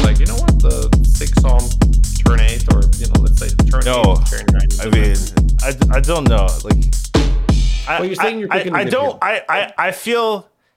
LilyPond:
<<
  \new Staff \with { instrumentName = "Sub bass" } { \clef bass \time 4/4 \key c \phrygian \tempo 4 = 135 r16 f,,16 f,,16 f,,16 r16 f,,16 f,,16 f,,16 r16 f,,16 f,,16 f,,16 r16 f,,16 f,,16 f,,16 | r16 f,,16 f,,16 f,,16 r16 f,,16 f,,16 f,,16 r16 f,,16 f,,16 f,,16 r16 f,,16 f,,16 f,,16 | r1 | r1 |
r1 | r1 | }
  \new DrumStaff \with { instrumentName = "Drums" } \drummode { \time 4/4 <hh bd>16 hh16 hho16 hh16 <hh bd>16 hh16 hho16 hh16 <hh bd>16 hh16 hho16 hh16 <hh bd>16 hh16 hho16 hh16 | <hh bd>16 hh16 hho16 hh16 <hh bd>16 hh16 hho16 hh16 <hh bd>16 hh16 hho16 hh16 <hh bd>16 hh16 hho16 hh16 | <hh bd>16 hh16 hho16 hh16 <hh bd>16 hh16 hho16 hh16 <hh bd>16 hh16 hho16 hh16 <hh bd>16 hh16 hho16 hh16 | <hh bd>16 hh16 hho16 hh16 <hh bd>16 hh16 hho16 hh16 <hh bd>16 hh16 hho16 hh16 <hh bd>16 hh16 hho16 hh16 |
<bd sn>8. <cymc bd>16 r4 r4 r4 | r4 r4 r4 r4 | }
>>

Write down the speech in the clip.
like, you know what, the six on turn eight, or you know, let's say turn No, eight, to turn nine. I to mean, I, I don't know. Like, I, Well, you're saying I, you're I, picking a I good don't. I, I, I feel